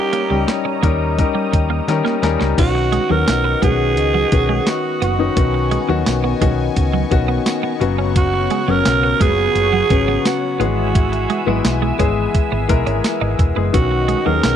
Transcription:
Already playing: grand piano G3 C#4 D#4 A#4, alto saxophone G4, analog synth pad C#5 D#5 A#5 D#6
0.13 clean electric guitar A#3, closed hi-hat
0.30 fingered electric bass C#2, clean electric guitar G3, grand piano G3 C#4 D#4 G4
0.48 muted clean electric guitar stroke, snare, closed hi-hat
0.65 clean electric guitar C#4
0.83 fingered electric bass D#2, grand piano G3 C#4 D#4 A#4 C#5, clean electric guitar A#3, kick, closed hi-hat
1.18 grand piano G3 C#4 D#4 A#4 D#5, kick, closed hi-hat
1.35 clean electric guitar G3
1.53 fingered electric bass D#2, grand piano G5, muted clean electric guitar stroke, kick, closed hi-hat
1.70 clean electric guitar A#3
1.88 fingered electric bass D#3, grand piano G3 C#4 D#4 A#4 G5, snare, closed hi-hat
2.05 clean electric guitar A#3, snare
2.22 fingered electric bass D#2, grand piano G3 C#4 D#4 A#4 G#5, muted clean electric guitar stroke, snare, closed hi-hat
2.40 fingered electric bass C#2, clean electric guitar C#4, snare
2.57 fingered electric bass B1, grand piano D#3 B3 C#4 F#4, analog synth pad B3 D#5 F#5 C#6, alto saxophone F#4, kick, closed hi-hat, crash
2.75 muted clean electric guitar stroke
2.92 clean electric guitar G#3, closed hi-hat
3.09 fingered electric bass D#2, grand piano D#3 B3 C#4 F#4, clean electric guitar F#3, alto saxophone A#4
3.27 fingered electric bass B1, muted clean electric guitar stroke, snare, closed hi-hat, tambourine
3.44 clean electric guitar B3
3.62 fingered electric bass B1, grand piano D#3 B3 C#4 F#4, clean electric guitar G#3, alto saxophone G#4, kick, closed hi-hat
3.97 fingered electric bass C#2, closed hi-hat
4.14 clean electric guitar F#3
4.32 fingered electric bass B1, grand piano D#3 B3 C#4 F#4, muted clean electric guitar stroke, kick, closed hi-hat
4.49 clean electric guitar G#3
4.67 alto saxophone F#4, snare, closed hi-hat, tambourine
5.02 fingered electric bass F#1, clean electric guitar B3, alto saxophone F#4, closed hi-hat
5.18 grand piano D#3 B3 C#4 D#4
5.36 fingered electric bass B1, grand piano D#3 B3 C#4 F#4, analog synth pad G#5, kick, closed hi-hat
5.54 muted clean electric guitar stroke
5.71 clean electric guitar G#3, closed hi-hat
5.88 fingered electric bass D#2, grand piano D#3 B3 C#4 F#4, clean electric guitar F#3
6.06 fingered electric bass B1, muted clean electric guitar stroke, snare, closed hi-hat, tambourine
6.24 clean electric guitar B3
6.41 fingered electric bass B1, grand piano D#3 B3 C#4 F#4, clean electric guitar G#3, kick, closed hi-hat
6.76 fingered electric bass C#2, kick, closed hi-hat
6.94 clean electric guitar F#3
7.11 fingered electric bass B1, grand piano D#3 B3 C#4 F#4, muted clean electric guitar stroke, kick, closed hi-hat
7.28 clean electric guitar B3
7.46 snare, closed hi-hat, tambourine
7.63 clean electric guitar B3
7.80 fingered electric bass F#1, grand piano C#3 F#3 B3 F#4, analog synth pad C#5 F#5, muted clean electric guitar stroke, closed hi-hat
7.98 clean electric guitar C#4
8.16 alto saxophone F#4, kick, closed hi-hat
8.34 muted clean electric guitar stroke
8.50 clean electric guitar G#3, closed hi-hat
8.68 fingered electric bass F#1, grand piano C#3 F#3 B3 C#4, clean electric guitar F#3, alto saxophone A#4
8.85 fingered electric bass B1, muted clean electric guitar stroke, snare, closed hi-hat, tambourine
9.03 clean electric guitar B3
9.20 fingered electric bass F#1, grand piano C#3 F#3 B3 C#4, clean electric guitar G#3, alto saxophone G#4, kick, closed hi-hat
9.55 fingered electric bass F#1, closed hi-hat
9.73 clean electric guitar F#3
9.90 fingered electric bass G#1, grand piano C#3 F#3 B3 C#4, muted clean electric guitar stroke, kick, closed hi-hat
10.08 clean electric guitar B3
10.25 alto saxophone F#4, snare, closed hi-hat, tambourine
10.59 fingered electric bass G#1, grand piano E3 G#3 B3 G#4, clean electric guitar B3, alto saxophone F#4, analog synth pad E5 G#5 E6, closed hi-hat
10.95 kick, closed hi-hat
11.12 muted clean electric guitar stroke, closed hi-hat
11.30 clean electric guitar G#3, closed hi-hat
11.46 fingered electric bass G#1, grand piano E3 G#3 B3 E4, clean electric guitar F#3
11.65 fingered electric bass B1, muted clean electric guitar stroke, snare, closed hi-hat, tambourine
11.82 clean electric guitar G#3
11.99 fingered electric bass G#1, grand piano E3 G#3 B3 G#4, clean electric guitar C#4, kick, closed hi-hat
12.35 kick, closed hi-hat
12.52 fingered electric bass G#1, clean electric guitar B3
12.68 fingered electric bass B1, grand piano E3 G#3 B3 A#4, muted clean electric guitar stroke, kick, closed hi-hat
12.87 fingered electric bass G#1, clean electric guitar C#4, closed hi-hat
13.04 snare, closed hi-hat, tambourine
13.21 fingered electric bass G#1, clean electric guitar D#4
13.39 fingered electric bass E1, muted clean electric guitar stroke, kick, closed hi-hat
13.55 fingered electric bass F#1, grand piano E3 G#3 B3 G#4, clean electric guitar B3
13.73 fingered electric bass B1, grand piano D#3 B3 C#4 F#4, alto saxophone F#4, analog synth pad D#5 F#5 C#6, kick, closed hi-hat
13.91 muted clean electric guitar stroke
14.08 clean electric guitar G#3, closed hi-hat
14.26 fingered electric bass D#2, grand piano D#3 B3 C#4 G#4, clean electric guitar F#3, alto saxophone A#4
14.43 fingered electric bass B1, muted clean electric guitar stroke, snare, closed hi-hat, tambourine

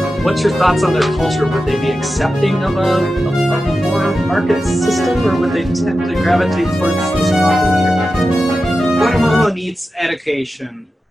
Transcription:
Already playing: euphonium F4, trumpet section C#5, woodwind section C#5, piccolo C#6
0.00 trombone section F3 G#3, french horn section C#4 F4 G#4
0.17 tuba D#2, euphonium D#4, woodwind section C5, trumpet section C5, piccolo C6, concert bass drum, snare, crash
0.33 french horn section G#3 F#4 G#4, snare
0.43 woodwind section A#4, trumpet section A#4, piccolo A#5
0.50 trombone section F#3 G#3, french horn section G#3 F#4 G#4, woodwind section C5, trumpet section C5, piccolo C6, snare
0.67 tuba D#2, euphonium F#4, woodwind section A#4, trumpet section A#4, piccolo A#5, concert bass drum, snare
0.84 french horn section G#3 F#4 G#4, trumpet section G#4, woodwind section G#4, piccolo G#5
1.00 trombone section F#3 G#3, french horn section G#3 F#4 G#4, snare
1.16 tuba D#2, euphonium D#4, trumpet section F#4, woodwind section F#4, piccolo F#5, concert bass drum, snare
1.33 french horn section G#3 F#4 G#4
1.49 trombone section F#3 G#3, french horn section G#3 F#4 G#4, trumpet section F#4, woodwind section F#4, piccolo F#5, snare
1.66 tuba D#2, euphonium C4, trumpet section G#4, woodwind section G#4, piccolo G#5, concert bass drum, snare
1.82 french horn section G#3 F#4 G#4
1.99 trombone section F#3 G#3, french horn section G#3 F#4 G#4
2.16 tuba C#2, euphonium C#4, trumpet section A#4, woodwind section A#4, piccolo A#5, concert bass drum, snare, crash
2.32 french horn section G#3 F4 G#4, woodwind section G#4, trumpet section G#4, piccolo G#5, snare
2.49 trombone section F3 G#3, french horn section G#3 F4 G#4, snare
2.66 tuba G#1, euphonium F4, trumpet section C#5, woodwind section C#5, piccolo C#6, concert bass drum, snare
2.82 french horn section G#3 F4 G#4, woodwind section C5, trumpet section C5, piccolo C6
2.99 trombone section F3 G#3, french horn section G#3 F4 G#4, snare
3.14 tuba C#2, woodwind section C#5, trumpet section C#5, piccolo C#6, concert bass drum, snare
3.31 french horn section G#3 F4 G#4, woodwind section F5, trumpet section F5, piccolo F6
3.49 trombone section F3 G#3, french horn section G#3 F4 G#4, snare
3.65 tuba G#1, euphonium D#4, trumpet section D#5, woodwind section D#5, piccolo D#6, concert bass drum, snare
3.82 french horn section G#3 F4 G#4, trumpet section C#5, woodwind section C#5, piccolo C#6
3.99 trombone section F3 G#3, french horn section G#3 F4 G#4
4.14 tuba F2, euphonium C#4, woodwind section A#4, trumpet section A#4, piccolo A#5, concert bass drum, snare, crash
4.32 french horn section G#3 C#4 G#4, snare
4.40 woodwind section G#4, trumpet section G#4, piccolo G#5
4.48 trombone section F3 C#4, french horn section G#3 C#4 G#4, woodwind section A#4, trumpet section A#4, piccolo A#5, snare
4.64 tuba F2, euphonium F4, woodwind section G#4, trumpet section G#4, piccolo G#5, concert bass drum, snare
4.80 french horn section G#3 C#4 G#4, woodwind section F#4, trumpet section F#4, piccolo F#5
4.97 trombone section F3 C#4, french horn section G#3 C#4 G#4, snare
5.14 tuba F2, euphonium C#4, woodwind section F4, trumpet section F4, piccolo F5, concert bass drum, snare
5.30 french horn section G#3 C#4 G#4
5.47 trombone section F3 C#4, french horn section G#3 C#4 G#4
5.64 tuba F2, concert bass drum, snare
5.80 french horn section G#3 C#4 G#4
5.97 trombone section F3 C#4, french horn section G#3 C#4 G#4
6.13 tuba F#2, euphonium D#4, woodwind section C5, trumpet section C5, piccolo C6, concert bass drum, snare, crash
6.30 french horn section A#3 C#4 D#4, woodwind section A#4, trumpet section A#4, piccolo A#5, snare
6.47 trombone section D#3 C#4, french horn section A#3 C#4 D#4, snare
6.63 tuba F#2, woodwind section D#5, trumpet section D#5, piccolo D#6, concert bass drum, snare
6.80 french horn section A#3 C#4 D#4, woodwind section C#5, trumpet section C#5, piccolo C#6
6.96 trombone section D#3 C#4, french horn section A#3 C#4 D#4, snare
7.13 tuba F#2, woodwind section D#5, trumpet section D#5, piccolo D#6, concert bass drum, snare
7.30 french horn section G#3 C4 D#4, woodwind section F#5, trumpet section F#5, piccolo F#6
7.47 french horn section G#3 C4 D#4, trombone section G#3 C4, snare
7.63 tuba F#2, concert bass drum, snare
7.80 french horn section G#3 C4 D#4
7.97 french horn section G#3 C4 D#4, trombone section G#3 C4
8.13 tuba F2, euphonium A#3, trumpet section D#5, woodwind section D#5, piccolo D#6, concert bass drum, snare, crash
8.29 french horn section G#3 C#4 F4, woodwind section C#5, trumpet section C#5, piccolo C#6, snare
8.47 french horn section G#3 C#4 F4, trombone section G#3 C#4, snare
8.62 tuba F2, euphonium G#3, woodwind section F5, trumpet section F5, piccolo F6, concert bass drum, snare
8.79 french horn section G#3 C#4 F4, woodwind section D#5, trumpet section D#5, piccolo D#6
8.97 trombone section G#3 C#4, french horn section G#3 C#4 F4, snare
9.12 tuba D#2, trumpet section F5, woodwind section F5, piccolo F6, concert bass drum, snare
9.29 french horn section G#3 C4 F#4, woodwind section F#5, trumpet section F#5, piccolo F#6

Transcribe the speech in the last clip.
what's your thoughts on their culture? Would they be accepting of a of, of a more market system, or would they tend to gravitate towards the strong leader? Guatemala needs education,